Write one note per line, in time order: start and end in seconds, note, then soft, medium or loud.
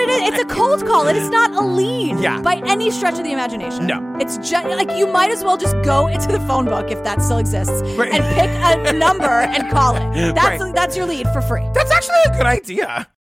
0.00 0.58 G3 soft
0.00 0.06 D4 soft
0.00 0.59 B4 medium
0.06 1.07 D4 soft
0.56 1.56 G3 soft
0.56 0.80 G4 medium
0.81 1.08 A4 medium
1.08 1.57 D4 soft
1.08 2.56 G4 medium
1.60 5.62 C3 soft
2.10 4.09 G3 soft
2.62 3.61 B3 soft
3.12 4.13 E4 soft
3.63 5.61 B3 soft
4.15 5.13 E4 soft
4.64 5.62 G3 soft
4.64 4.71 C5 medium
4.89 5.61 E5 medium
5.14 5.64 E4 soft
5.64 7.14 G1 medium
5.64 7.66 G3 soft
5.64 5.88 D5 medium
5.90 6.63 E5 medium
6.15 7.15 D4 soft
6.66 8.66 A4 soft
6.66 7.71 D5 medium
7.17 7.89 G1 medium
7.17 8.18 D4 soft
7.68 9.67 G3 soft
7.68 8.20 C5 medium
8.19 9.67 A1 medium
8.19 9.19 D4 soft
8.19 9.24 D5 medium
8.69 9.68 A4 soft
9.20 9.70 D4 soft
9.20 9.44 F#5 medium
9.47 12.58 G5 medium
9.71 11.20 A1 medium
9.71 12.58 A3 medium
10.23 12.22 E4 soft
10.74 11.75 C5 soft
11.25 11.97 A1 medium
11.25 12.24 E5 soft
11.76 12.58 C5 soft
12.25 12.58 B1 medium
12.25 12.58 E5 soft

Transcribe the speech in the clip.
it is. It's a cold call. It is not a lead Yeah. by any stretch of the imagination. No. It's just like you might as well just go into the phone book if that still exists Right. and pick a number and call it. That's Right. that's your lead for free. That's actually a good idea.